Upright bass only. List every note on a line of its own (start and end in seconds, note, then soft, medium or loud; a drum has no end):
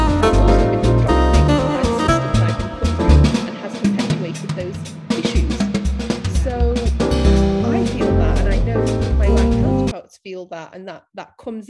0.07 0.32 F1 medium
0.32 0.57 G1 medium
0.58 0.82 A1 medium
0.83 1.07 A#1 medium
1.08 1.33 C2 medium
1.34 1.58 D2 medium
1.58 1.72 D#2 medium
1.73 muted upright bass stroke soft
1.83 2.07 F2 medium
2.08 2.33 C3 medium
2.33 2.57 A2 medium
2.58 2.72 G2 medium
2.73 muted upright bass stroke soft
2.82 3.07 E2 medium
3.08 3.22 D2 medium
7.10 7.47 C2 medium
7.49 muted upright bass stroke soft
7.60 8.08 G1 medium
8.10 8.58 F1 medium
8.61 8.98 A1 medium
8.99 9.10 G2 medium
9.10 9.48 C2 medium
9.50 9.60 A#1 medium
9.60 9.92 G1 medium